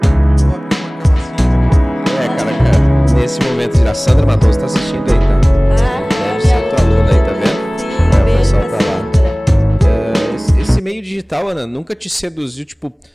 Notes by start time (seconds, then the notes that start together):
0.01 C#2 C#3 E3 G#3 B3 C#4 E4, kick, closed hi-hat
0.06 D#4
0.38 shaker
0.71 snare, closed hi-hat
1.05 kick, shaker
1.38 B1, closed hi-hat
1.68 E3 G#3 B3 C#4, kick
1.72 D#4, shaker
2.03 E3 G#3 B3 C#4, snare, closed hi-hat
2.08 D#4
2.39 shaker
2.60 B1
2.70 C#2 E3 G#3 B3 C#4 C#5, kick, closed hi-hat
2.75 D#4
3.04 B4, shaker
3.41 G#4, snare, closed hi-hat
3.74 C#5, kick, shaker
4.08 G#1, kick, closed hi-hat
4.41 E3 G#3 B3 C#4 B4, kick, shaker
4.46 D#4
4.73 E3 G#3 B3 C#4, snare, closed hi-hat
4.77 D#4
5.07 F#1 F#3 A3 C#4 E4 G#4 A4, shaker
5.11 E4
5.40 E3 F#3 A3 C#4 C#5, kick, closed hi-hat
5.44 E4
5.76 B4, shaker
6.11 A4, snare, closed hi-hat
6.44 C#5, kick, shaker
6.78 E1, closed hi-hat
7.07 F#3 G#4 B4
7.11 A3 C#4 E4, kick, shaker
7.42 F#3 A3 C#4 G#4, snare, closed hi-hat
7.47 E4
7.78 shaker
7.99 E1
8.09 F#1 E3 F#3 A3 C#4 C#5, kick, closed hi-hat
8.13 E4
8.45 B4, shaker
8.79 A4, snare, closed hi-hat
9.12 C#5, kick, closed hi-hat, shaker
9.47 G#1, kick, closed hi-hat
9.80 F#3 A3 C#4 G#4 B4, kick, closed hi-hat, shaker
9.85 E4
10.12 F#3 G#3 A3 C#4, snare, closed hi-hat
10.17 D#4
10.48 kick, shaker
10.69 B1